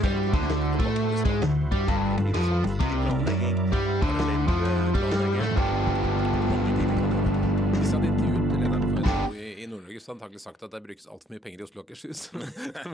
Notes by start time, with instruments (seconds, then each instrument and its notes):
0.02 picked electric bass G2, overdriven electric guitar G3, tonewheel organ E4 F#4 C5, kick, ride
0.33 picked electric bass D2, overdriven electric guitar D3, kick, ride
0.42 snare
0.49 snare, ride
0.79 picked electric bass A2, overdriven electric guitar A3, kick, ride
0.96 ride
1.25 picked electric bass G#2, overdriven electric guitar G#3, kick, ride
1.42 picked electric bass D2, overdriven electric guitar D3, snare, ride
1.71 picked electric bass G2, overdriven electric guitar G3, kick, ride
1.87 picked electric bass G1, overdriven electric guitar G2, tonewheel organ F4 A4 B4, kick, ride
2.18 picked electric bass G1, overdriven electric guitar G2, ride
2.27 snare
2.34 picked electric bass F2, overdriven electric guitar F3, snare, ride
2.64 picked electric bass G1, overdriven electric guitar G2, ride
2.79 picked electric bass C2, overdriven electric guitar C3, tonewheel organ F4 B4 D#5, kick, ride
2.96 tonewheel organ E4 A#4 D5
3.09 picked electric bass C2, overdriven electric guitar C3, ride
3.26 picked electric bass F#2, overdriven electric guitar F#3, snare, ride
3.57 ride
3.66 snare
3.72 picked electric bass G2, overdriven electric guitar G3, tonewheel organ E4 C5 F#5, kick, ride
4.01 picked electric bass D2, overdriven electric guitar D3, kick, ride
4.19 snare, ride
4.48 picked electric bass F2, overdriven electric guitar F3, kick, ride
4.65 ride
4.94 picked electric bass G2, overdriven electric guitar G3, kick, ride
5.11 snare, ride
5.40 picked electric bass A2, overdriven electric guitar A3, snare
5.49 floor tom
5.55 picked electric bass G1, overdriven electric guitar G2 D3 F3 B3 D4 G4, tonewheel organ F4 A4 B4, kick, crash
5.87 kick, crash
5.95 crash
6.04 kick, crash
6.19 crash
6.33 kick, crash
6.42 crash
6.50 kick, crash
6.65 crash
6.80 kick, crash
6.88 crash
6.96 kick, crash
7.11 crash
7.26 kick, crash
7.34 crash
7.43 kick, crash
7.57 crash
7.73 snare
7.82 snare
7.89 high tom
8.04 high tom
8.18 high tom
8.27 mid tom
8.35 mid tom
8.50 mid tom
8.65 mid tom
8.73 mid tom
8.82 floor tom
8.96 floor tom
9.04 picked electric bass G1, overdriven electric guitar G2 D3 F3 B3 D4, tonewheel organ F4 A4 B4, kick, snare, crash
9.08 overdriven electric guitar G4